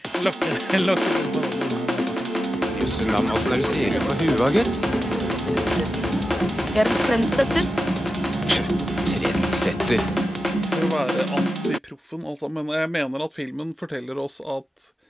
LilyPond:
<<
  \new Staff \with { instrumentName = "Synth stab" } { \time 4/4 \key ees \lydian \tempo 4 = 163 r8 <bes c' f' g' a'>16 r8 <bes c' f' g' a'>16 r2 <bes c' f' g' a'>16 r16 | r8 <bes c' f' g' a'>16 r8 <bes c' f' g' a'>16 r2 <bes c' f' g' a'>16 r16 | r8 <bes c' f' g' a'>16 r8 <bes c' f' g' a'>16 r2 <bes c' f' g' a'>16 r16 | r8 <bes c' f' g' a'>16 r8 <bes c' f' g' a'>16 r4 r16 <bes c' f' g' a'>16 r8 <fis aes cis' ees' f'>8~ |
<fis aes cis' ees' f'>8 <ges aes des' ees' f'>16 r8 <ges aes des' ees' f'>16 r2 <ges aes des' ees' f'>16 r16 | r8 <ges aes des' ees' f'>16 r8 <ges aes des' ees' f'>16 r2 <ges aes des' ees' f'>16 r16 | r8 <ges aes des' ees' f'>16 r8 <ges aes des' ees' f'>16 r2 <ges aes des' ees' f'>16 r16 | r8 <ges aes des' ees' f'>16 r8 <ges aes des' ees' f'>16 r4 r16 <ges aes des' ees' f'>16 r8 <bes c' f' g' a'>8 | }
  \new Staff \with { instrumentName = "Ambient pad" } { \time 4/4 \key ees \lydian r8. <g bes c' f' a'>2.~ <g bes c' f' a'>16 | r8. <g bes c' f' a'>2.~ <g bes c' f' a'>16 | r8. <g bes c' f' a'>2.~ <g bes c' f' a'>16 | r1 |
r8. <ees ges aes des' f'>2.~ <ees ges aes des' f'>16 | r8. <ees ges aes des' f'>2.~ <ees ges aes des' f'>16 | r8. <ees ges aes des' f'>2.~ <ees ges aes des' f'>16 | r1 | }
  \new DrumStaff \with { instrumentName = "Drums" } \drummode { \time 4/4 <bd cymr>16 sn16 cymr16 cymr16 <cymr sn>16 sn16 cymr16 sn16 <bd cymr>8 <cymr sn>32 <cymr sn>32 <cymr sn>32 <cymr sn>32 <cymr sn>16 bd16 cymr16 sn16 | <bd cymr>16 sn16 cymr8 <cymr sn>16 sn16 <bd cymr>16 sn16 cymr16 sn16 cymr16 bd16 <cymr sn>8 <bd cymr>16 cymr16 | <bd cymr>16 sn16 cymr16 cymr16 <cymr sn>16 sn16 cymr16 sn16 <bd cymr>8 <bd cymr>16 sn16 cymr16 <bd cymr>16 sn16 cymr16 | <bd cymr>16 sn16 cymr8 <cymr sn>16 sn16 <bd cymr>16 sn16 cymr16 sn16 cymr16 bd16 <cymr sn>16 <cymr sn>32 <cymr sn>32 <bd cymr>16 cymr16 |
<bd cymr>16 sn16 cymr16 cymr16 <cymr sn>16 sn16 cymr16 sn16 <bd cymr>8 <cymr sn>32 <cymr sn>32 <cymr sn>32 <cymr sn>32 <cymr sn>16 bd16 cymr16 sn16 | <bd cymr>16 sn16 cymr8 <cymr sn>16 sn16 <bd cymr>16 sn16 cymr16 sn16 cymr16 bd16 <cymr sn>8 <bd cymr>16 cymr16 | <bd cymr>16 sn16 cymr16 cymr16 <cymr sn>16 sn16 <cymr sn>16 <cymr sn>16 <cymr sn>8 <cymr sn>16 bd16 <cymr sn>16 bd16 <cymr sn>8 | <bd cymr>16 <cymr sn>8 <bd cymr>16 <cymr sn>16 sn16 <bd cymr>8 <cymr sn>16 sn16 cymr16 <cymr sn>16 sn16 cymr16 cymr16 sn16 | }
>>